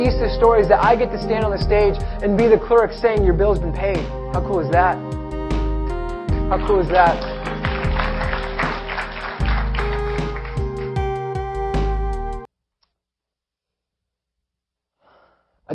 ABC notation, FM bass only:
X:1
M:4/4
L:1/16
Q:1/4=77
K:Ab
V:1 name="FM bass" clef=bass
F,,,6- F,,, z E,,,6- E,,, z | A,,,6- A,,, z4 A,,, A,,,2 E,,, z | F,,,6- F,,, z E,,,6- E,,, z | A,,,6- A,,, z4 A,,, A,,,2 E,,, z |]